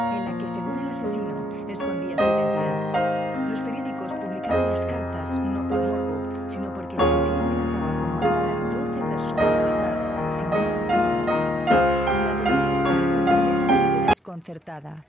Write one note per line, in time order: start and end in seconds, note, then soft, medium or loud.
0.00 2.15 A#2 soft
0.00 1.78 C#5 medium
0.00 1.78 F5 medium
0.00 1.87 A#5 medium
0.27 1.77 F3 soft
0.66 1.80 C#4 soft
1.04 2.15 G#3 medium
1.80 2.18 C#4 medium
1.80 2.20 C#5 medium
2.18 4.46 G#2 medium
2.18 3.30 G4 medium
2.18 2.93 C5 medium
2.18 2.97 D#5 medium
2.56 4.07 D#3 soft
2.94 4.09 D#4 medium
2.94 4.40 C5 medium
2.94 4.42 F5 medium
3.34 4.47 C4 soft
4.11 4.49 D#4 soft
4.44 4.50 F5 soft
4.49 6.94 F2 medium
4.49 5.68 D#5 medium
4.53 5.69 G#4 medium
4.53 5.69 C5 soft
4.87 6.52 C3 soft
5.29 6.53 C4 soft
5.70 6.95 G#3 soft
5.70 6.96 G#4 soft
5.70 6.96 C5 soft
5.70 6.63 F5 medium
6.54 6.97 C4 soft
6.98 9.35 D#1 soft
6.98 9.35 D#2 medium
6.98 7.79 C#4 medium
6.98 7.79 F4 medium
6.98 7.79 G#4 medium
6.98 7.78 C#5 medium
7.40 8.60 A#2 soft
7.81 8.99 D#3 soft
8.22 9.74 G#3 soft
8.22 9.37 F4 soft
8.22 9.37 G#4 medium
8.22 9.43 F5 medium
8.61 9.76 A#2 soft
9.01 10.15 D#3 soft
9.38 11.67 A#1 medium
9.38 10.51 D#4 medium
9.38 10.51 G#4 medium
9.38 10.51 A#4 medium
9.38 10.50 D#5 medium
9.78 10.91 A#2 soft
10.16 11.30 D#3 medium
10.52 11.67 G#3 medium
10.52 10.91 D#4 medium
10.52 10.93 D#5 medium
10.89 11.68 A#2 soft
10.89 11.29 F4 medium
10.89 11.31 F5 medium
11.27 11.67 D#4 medium
11.27 11.70 D#5 medium
11.32 11.70 D#3 medium
11.67 14.06 C#2 medium
11.67 12.07 F4 medium
11.67 12.07 G#4 medium
11.67 12.08 C5 medium
11.67 12.10 F5 medium
12.07 12.47 G4 medium
12.07 12.49 G5 medium
12.12 13.28 G#2 soft
12.46 12.86 F4 medium
12.46 12.89 F5 medium
12.50 13.68 C#3 medium
12.85 13.24 C#5 medium
12.89 14.13 F3 medium
12.89 13.27 C#4 medium
13.27 14.13 G#2 soft
13.27 13.67 F4 medium
13.27 13.69 F5 medium
13.69 14.13 C#3 medium
13.69 14.08 G4 medium
13.69 14.10 G5 loud
14.08 14.13 G#1 medium
14.08 14.13 G#5 loud